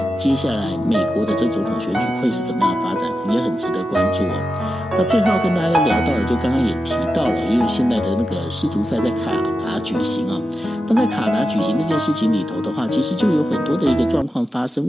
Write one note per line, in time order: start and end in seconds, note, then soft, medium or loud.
0.00 1.92 F#2 soft
0.00 1.00 E5 medium
0.30 1.60 C#3 soft
0.63 1.29 E3 soft
0.94 1.93 C#4 soft
0.94 1.27 D#5 medium
1.28 1.95 E3 soft
1.28 1.97 C#5 medium
1.65 1.96 A3 soft
1.95 3.90 B2 medium
1.95 2.57 F#5 medium
2.30 3.58 F#3 soft
2.62 3.27 E4 soft
2.62 3.57 B5 medium
2.96 3.92 B4 medium
3.28 3.93 E4 medium
3.63 3.95 F#4 medium
3.95 5.87 F#2 medium
3.95 4.96 D#5 medium
4.29 5.55 C#3 soft
4.60 5.23 A3 soft
4.91 5.88 F#4 medium
4.91 5.09 C#5 medium
5.10 5.25 E5 medium
5.24 5.88 A3 medium
5.24 5.76 F#5 medium
5.58 5.90 C#4 soft
5.75 5.92 G#5 medium
5.90 7.90 E2 medium
5.90 7.21 F#5 medium
6.23 7.56 B2 soft
6.57 7.24 E3 soft
6.91 7.91 B3 soft
6.91 7.07 D#5 medium
7.07 7.24 E5 soft
7.25 7.92 E3 soft
7.25 7.58 F#5 medium
7.60 7.93 G#3 soft
7.60 7.92 G#5 soft
7.96 9.92 F#2 soft
7.96 9.00 C#4 medium
8.29 9.58 C#3 soft
8.65 9.31 E3 soft
8.98 9.62 A3 soft
8.98 9.31 E4 medium
9.30 9.94 E3 soft
9.30 9.97 F#4 medium
9.63 9.95 A3 soft
9.95 10.96 G#2 soft
9.95 10.90 B3 medium
10.29 11.56 E3 soft
10.64 11.25 G#3 soft
10.97 11.90 G#2 soft
10.97 11.11 G#5 medium
11.12 11.26 F#5 soft
11.27 11.90 G#3 soft
11.27 11.57 E5 medium
11.58 11.90 E3 soft
11.58 11.89 C#5 medium
11.91 12.52 G#2 medium
11.91 12.83 D#4 medium
12.23 12.87 D#3 soft
12.54 13.18 G#2 soft
12.88 13.50 D#3 soft
12.88 13.21 C#4 medium
13.20 13.84 G#2 soft
13.20 13.51 B3 medium
13.52 13.84 D#3 soft
13.52 13.84 D#4 medium
13.85 14.22 E2 soft
13.85 14.22 E4 medium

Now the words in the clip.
接下来美国的这总统选举会是怎么样发展，也很值得关注哦。那最后要跟大家聊到的，就刚刚也提到了，因为现在的那个世足赛在卡达举行啊。那在卡达举行这件事情里头的话，其实就有很多的一个状况发生。